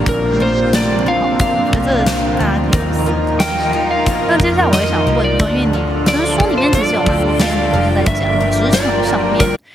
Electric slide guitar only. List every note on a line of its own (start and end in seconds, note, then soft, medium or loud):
0.09 0.42 A#4 medium
0.42 0.75 C5 medium
0.75 1.08 D5 medium
1.08 1.40 F5 medium
1.41 2.36 F5 medium
3.40 3.90 G5 loud
3.91 4.21 F5 medium
4.74 5.24 D#5 loud
5.24 5.55 D5 medium
6.08 6.57 D5 medium
6.58 6.74 C5 medium
6.75 7.40 D5 medium
7.41 8.03 D5 medium
7.41 7.87 F5 medium
8.07 8.76 E5 loud
8.74 9.42 D5 medium
9.40 9.57 A#4 medium